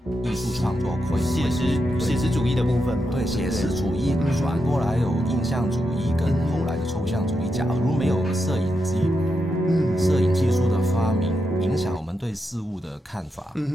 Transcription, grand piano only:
\new Staff \with { instrumentName = "Grand piano" } { \clef bass \time 4/4 \key b \minor \tempo 4 = 60 b,,8 fis,8 e,8 fis,8 b,,8 b8 a8 fis,8 | e,8 b,8 a,8 b,8 e,8 b8 a8 b,8 | fis,8 fis8 e8 fis8 fis,8 b8 a8 fis8 | }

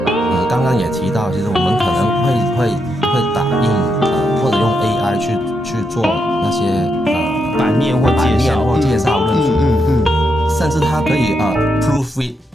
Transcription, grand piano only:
<<
  \new Staff \with { instrumentName = "Grand piano" } { \time 4/4 \key f \mixolydian \tempo 4 = 60 <bes ees' ges'>2 r4. <bes ees' ges'>8 | <a ees' f'>2 r4. <a ees' f'>8 | <d' ees' g'>2 r4. <ees' a' d''>8 | }
  \new Staff \with { instrumentName = "Grand piano" } { \clef bass \time 4/4 \key f \mixolydian r1 | r1 | ees4. r2 r8 | }
>>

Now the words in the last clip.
呃刚刚也提到，其实我们可能会会会打印呃或者用 AI 去去做那些呃版面或介绍或介绍论述，嗯嗯，甚至它可以呃 proofread